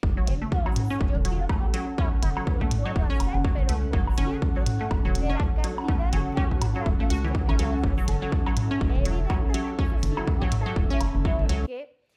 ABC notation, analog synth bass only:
X:1
M:4/4
L:1/16
Q:"Swing 16ths" 1/4=123
K:F#m
V:1 name="Analog synth bass" clef=bass
F,,, z F,,, z4 z F,,, E,,,2 F,,, z4 | z2 F,,, z4 z E,,, z F,,, F,,,2 z C,, z | F,,, z F,,, z4 z F,,, E,,,2 F,,, z4 | z2 F,,, z4 z E,,, z C,,2 z A,,, C,, z |
F,,, z F,,, z4 z F,,, E,,,2 F,,, z4 | z2 F,,, z4 z E,,, z F,,, F,,,2 z C,, z |]